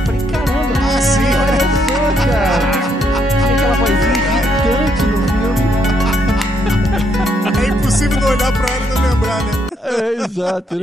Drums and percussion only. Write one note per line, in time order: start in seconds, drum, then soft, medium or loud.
0.06 kick loud
0.06 mid tom medium
0.06 shaker soft
0.19 shaker medium
0.34 kick medium
0.34 shaker soft
0.47 kick loud
0.47 shaker medium
0.63 shaker soft
0.75 kick loud
0.75 shaker soft
0.91 shaker soft
1.04 mid tom medium
1.04 shaker medium
1.20 shaker soft
1.32 shaker soft
1.48 shaker soft
1.60 shaker medium
1.76 kick medium
1.76 shaker soft
1.88 finger snap medium
1.88 shaker soft
2.04 shaker soft
2.17 mid tom medium
2.17 shaker medium
2.32 kick loud
2.32 shaker soft
2.45 shaker soft
2.61 shaker soft
2.73 shaker medium
2.89 shaker soft
3.01 kick loud
3.01 shaker soft
3.18 shaker soft
3.30 mid tom medium
3.30 shaker medium
3.46 shaker soft
3.58 shaker soft
3.74 shaker soft
3.87 shaker medium
4.02 kick medium
4.02 shaker soft
4.15 finger snap medium
4.15 shaker soft
4.31 shaker soft
4.43 shaker medium
4.59 kick loud
4.59 shaker soft
4.71 shaker soft
4.87 kick medium
4.87 shaker soft
5.00 kick loud
5.00 shaker medium
5.16 shaker soft
5.28 kick loud
5.28 shaker soft
5.44 shaker soft
5.57 mid tom medium
5.57 shaker medium
5.72 shaker soft
5.85 shaker soft
6.01 shaker soft
6.13 shaker medium
6.29 kick medium
6.29 shaker soft
6.42 finger snap medium
6.42 shaker soft
6.57 shaker soft
6.70 mid tom medium
6.70 shaker medium
6.85 kick loud
6.85 shaker soft
6.98 shaker soft
7.14 shaker soft
7.26 shaker medium
7.42 shaker soft
7.54 kick loud
7.54 shaker soft
7.70 shaker soft
7.83 mid tom medium
7.83 shaker medium
7.99 shaker soft
8.11 shaker soft
8.27 shaker soft
8.40 shaker medium
8.55 kick medium
8.55 shaker soft
8.68 finger snap medium
8.68 shaker soft
8.84 shaker soft
8.96 shaker medium
9.12 kick loud
9.12 mid tom medium
9.12 shaker soft
9.25 shaker soft
9.40 kick medium
9.40 shaker soft
9.53 kick loud
9.53 shaker medium